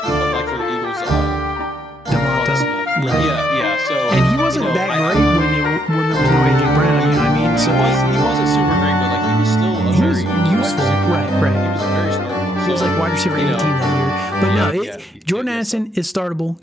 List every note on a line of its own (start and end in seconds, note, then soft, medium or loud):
0.03 1.04 A3 soft
0.03 1.05 F4 soft
0.03 1.05 A4 soft
0.08 0.48 D2 medium
0.08 0.47 D3 soft
0.08 0.49 D3 medium
0.08 0.34 D5 medium
0.08 0.34 D6 medium
0.33 0.46 C5 medium
0.33 0.39 C6 medium
0.47 0.58 A#4 medium
0.47 0.52 A#5 medium
0.59 0.97 F4 medium
0.59 0.86 A4 medium
0.59 0.97 A5 soft
0.59 0.84 A5 soft
0.84 0.98 G4 medium
0.84 0.97 G5 medium
0.97 1.09 F4 medium
0.97 1.09 F5 medium
1.04 2.04 A#3 soft
1.04 2.06 D4 soft
1.04 2.07 G4 soft
1.04 1.85 G4 medium
1.09 1.49 D2 medium
1.09 1.49 D3 medium
1.09 1.48 D3 soft
1.09 1.85 G5 medium
1.59 1.97 D4 soft
1.59 1.97 A#5 medium
2.06 3.06 A#3 soft
2.06 3.07 D4 soft
2.06 3.08 F4 soft
2.11 2.51 A#1 medium
2.11 2.50 A#2 soft
2.11 2.51 A#2 medium
2.11 2.83 A#4 medium
2.11 2.83 A#5 medium
2.61 2.99 D4 medium
2.61 2.99 A#5 medium
2.86 2.98 F5 medium
2.86 2.95 F6 medium
3.07 3.51 D#2 medium
3.07 4.08 A#3 soft
3.07 4.08 D#4 soft
3.07 4.09 G4 soft
3.07 3.36 D#5 medium
3.12 3.51 D#3 soft
3.12 3.52 D#3 medium
3.12 3.37 D#6 medium
3.37 3.62 D5 medium
3.37 3.45 D6 medium
3.61 4.00 D#4 medium
3.61 3.89 C5 medium
3.61 4.00 G5 medium
3.61 3.87 C6 medium
3.87 4.14 D5 medium
3.87 4.12 D6 medium
4.08 5.08 A3 soft
4.08 5.10 D#4 soft
4.08 5.11 A4 soft
4.12 4.53 C2 medium
4.12 4.52 C3 soft
4.12 4.53 C3 medium
4.12 4.38 D#5 medium
4.12 4.21 D#6 medium
4.38 4.50 D5 medium
4.38 4.46 D6 medium
4.63 5.01 D#4 medium
4.63 4.90 C5 medium
4.63 5.02 A5 soft
4.63 4.89 C6 medium
4.89 5.14 D#5 medium
4.89 5.14 D#6 medium
5.09 6.10 A3 soft
5.09 6.11 D4 soft
5.09 6.12 F#4 soft
5.14 5.54 D2 medium
5.14 5.54 D3 soft
5.14 5.55 D3 medium
5.14 5.38 D5 medium
5.14 5.39 D6 medium
5.38 5.64 C5 medium
5.38 5.65 C6 medium
5.64 6.03 F#4 medium
5.64 5.76 A#4 medium
5.64 6.03 A5 medium
5.64 5.90 A#5 medium
5.89 6.14 A4 medium
5.89 6.16 A5 medium
6.11 7.12 A3 soft
6.11 7.12 D4 soft
6.11 7.14 F#4 soft
6.11 6.27 C5 medium
6.11 6.28 C6 medium
6.16 6.63 C2 medium
6.16 6.63 C3 medium
6.16 6.63 C3 soft
6.16 7.14 D4 medium
6.16 7.14 F#5 medium
6.28 6.55 A#4 medium
6.28 6.53 A#5 medium
6.54 6.67 A4 medium
6.54 6.67 A5 medium
6.66 7.17 D2 medium
6.66 7.13 D3 soft
6.66 7.17 D3 medium
6.66 6.78 G4 medium
6.66 6.80 G5 medium
6.79 7.06 F#4 medium
6.79 7.05 F#5 medium
7.04 7.16 A4 medium
7.04 7.17 A5 medium
7.12 8.14 A#3 soft
7.12 8.15 D4 soft
7.12 8.16 G4 soft
7.16 7.69 A#1 medium
7.16 7.64 A#2 soft
7.16 7.69 A#2 medium
7.16 8.18 D4 medium
7.16 7.28 G4 medium
7.16 7.43 G5 medium
7.16 8.18 G5 medium
7.43 7.59 F4 medium
7.43 7.56 F5 medium
7.56 7.71 D#4 medium
7.56 7.69 D#5 soft
7.68 8.19 C2 medium
7.68 8.16 C3 soft
7.68 8.19 C3 medium
7.68 7.96 F4 medium
7.68 7.95 F5 soft
7.95 8.07 G4 medium
7.95 8.08 G5 medium
8.08 8.21 F4 medium
8.08 8.13 F5 soft
8.15 9.22 A3 soft
8.15 10.20 D4 soft
8.15 10.21 A4 soft
8.19 8.72 D2 soft
8.19 8.67 D3 soft
8.19 8.72 D3 medium
8.19 10.03 D4 medium
8.19 9.72 F#4 medium
8.19 9.72 F#5 medium
8.19 10.07 A5 soft
8.71 9.23 F#2 medium
8.71 9.19 F#3 soft
8.71 9.24 F#3 soft
9.24 9.74 A2 soft
9.24 9.71 A3 soft
9.24 9.74 A3 medium
9.75 10.25 F#2 medium
9.75 10.22 F#3 soft
9.75 10.26 F#3 soft
10.26 10.68 G2 soft
10.26 10.72 G2 soft
10.26 10.50 D4 medium
10.26 10.51 D4 soft
10.26 10.50 G5 soft
10.26 10.51 A#5 soft
10.52 10.77 D4 soft
10.52 10.79 F4 medium
10.52 10.77 G5 soft
10.52 10.77 A#5 soft
10.77 11.22 G2 soft
10.77 11.19 G2 soft
10.77 11.14 A#3 soft
10.77 11.14 D4 soft
10.77 11.02 D4 soft
10.77 11.05 G4 soft
10.77 11.15 G4 soft
10.77 11.01 G5 soft
10.77 11.02 A#5 soft
11.02 11.28 D4 medium
11.02 11.28 D4 soft
11.02 11.28 G5 soft
11.02 11.28 A#5 soft
11.28 11.70 G2 soft
11.28 11.73 G2 soft
11.28 11.53 C4 soft
11.28 11.54 D#4 soft
11.28 11.52 D#5 soft
11.28 11.53 A5 soft
11.53 11.78 C4 soft
11.53 11.79 F4 medium
11.53 11.77 D#5 soft
11.53 11.79 A5 soft
11.79 12.21 G2 soft
11.79 12.24 G2 soft
11.79 12.15 A3 soft
11.79 12.16 C4 soft
11.79 12.03 C4 soft
11.79 12.16 D#4 soft
11.79 12.07 G4 medium
11.79 12.03 D#5 soft
11.79 12.04 A5 soft
12.04 12.29 C4 soft
12.04 12.17 A4 medium
12.04 12.29 D#5 soft
12.04 12.28 A5 soft
12.19 12.24 F4 soft
12.30 12.71 F#2 soft
12.30 12.74 F#2 soft
12.30 12.55 D4 soft
12.30 12.42 F#4 soft
12.30 12.54 D5 soft
12.30 12.54 A5 soft
12.55 12.79 D4 soft
12.55 12.67 G4 medium
12.55 12.79 D5 soft
12.55 12.78 A5 soft
12.79 13.25 F#2 soft
12.79 13.22 F#2 soft
12.79 13.17 A3 soft
12.79 13.17 D4 soft
12.79 13.05 D4 soft
12.79 13.07 A4 medium
12.79 13.05 D5 soft
12.79 13.04 A5 soft
13.05 13.30 D4 soft
13.05 13.31 A#4 medium
13.05 13.30 D5 soft
13.05 13.30 A5 soft
13.30 13.73 F#2 soft
13.30 13.76 F#2 soft
13.30 13.55 D4 soft
13.30 13.57 A4 medium
13.30 13.56 D5 soft
13.30 13.55 A5 soft
13.56 13.80 D4 soft
13.56 13.82 G4 medium
13.56 13.81 D5 soft
13.56 13.80 A5 soft
13.81 14.23 F#2 soft
13.81 14.27 F#2 soft
13.81 14.19 A3 soft
13.81 14.07 D4 soft
13.81 14.19 D4 soft
13.81 14.30 F#4 medium
13.81 14.06 D5 soft
13.81 14.06 A5 soft
14.07 14.32 D4 soft
14.07 14.32 D5 soft
14.07 14.32 A5 soft
14.31 14.73 G2 soft
14.31 14.56 D4 soft
14.31 14.58 G4 medium
14.31 14.58 D5 soft
14.31 14.56 A#5 soft
14.56 14.73 D4 soft
14.56 14.73 A4 medium
14.56 14.73 D5 soft
14.56 14.73 A#5 soft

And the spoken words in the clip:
like for the Eagles, uh, Devonta, Smith. right? Yeah, yeah. So And he wasn't know, that I- great when it when there was no AJ Brown. he- you know what I mean? He so was he wasn't super great, but like he was still a He was very he was useful. receiver- Right, was, right. He was very startable. he was like wide receiver you know, 18 that year. But no, it, yeah, Jordan Addison is startable.